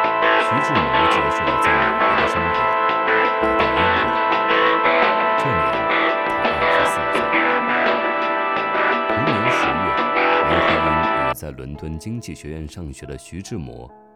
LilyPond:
<<
  \new Staff \with { instrumentName = "Transistor combo organ" } { \time 4/4 \key a \minor \tempo 4 = 85 <e' b' e''>1~ | <e' b' e''>1~ | <e' b' e''>1~ | <e' b' e''>1 | }
  \new Staff \with { instrumentName = "Transistor combo organ" } { \time 4/4 \key a \minor <a c'>1~ | <a c'>1 | <g d'>1~ | <g d'>1 | }
  \new Staff \with { instrumentName = "Distorted electric guitar" } { \clef bass \time 4/4 \key a \minor r16 <a, e a>16 r8. <a, e a>16 r8. <a, e a>16 r16 <a, e a>16 r4 | r16 <a, e a>16 r8. <a, e a>16 r8. <a, e a>16 r16 <a, e a>16 r4 | r16 <e, b, e>16 r8. <e, b, e>16 r8. <e, b, e>16 r16 <e, b, e>16 r4 | r16 <e, b, e>16 r8. <e, b, e>16 r8. <e, b, e>16 r16 <e, b, e>16 r4 | }
  \new Staff \with { instrumentName = "Picked electric bass" } { \clef bass \time 4/4 \key a \minor a,,8 r16 a,,8. c,16 r16 g,,8. c,8. e,16 r16 | a,,8 r16 a,8 r16 a,,16 r16 c,8 r16 e,16 b,,8 a,,8 | a,,8 r16 a,,8. g,,16 r16 d,8. g,,8. b,,16 r16 | a,,8 r16 a,8 r16 a,,16 r16 g,,8 r16 b,,8 r16 a,,16 r16 | }
  \new DrumStaff \with { instrumentName = "Drums" } \drummode { \time 4/4 <hh bd>8 hh16 bd16 <hh sn>8 hh8 hh8 <hh bd>8 <hh sn>8 hh8 | <hh bd>8 hh8 <hh sn>8 hh16 sn16 hh16 sn16 <hh bd>8 <hh sn>8 hh8 | <hh bd>8 hh16 bd16 <hh sn>8 hh8 hh8 <hh bd>8 <hh sn>8 hh8 | <hh bd>8 hh16 <bd sn>16 <hh sn>8 hh8 hh8 <hh bd>8 <hh sn>8 hh8 | }
>>